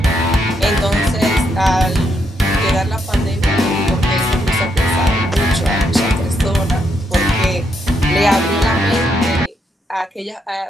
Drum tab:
HH |o---o---o---o---|o---o---o---o---|o---o---o---o---|o---o---o-------|
SD |---o----o-------|--------o-------|--------o-------|--------o---o-o-|
T2 |----------------|----------------|----------------|-------------o--|
FT |----------------|----------------|----------------|---------------o|
BD |o-o-oooo-o-ooo--|ooo--o-o--oo-oo-|o-o-oooo-o-ooo--|ooo--oo---o-----|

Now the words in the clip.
Entonces, al llegar la pandemia, yo digo que eso puso a pensar mucho a muchas personas porque le abrió la mente a aquellas,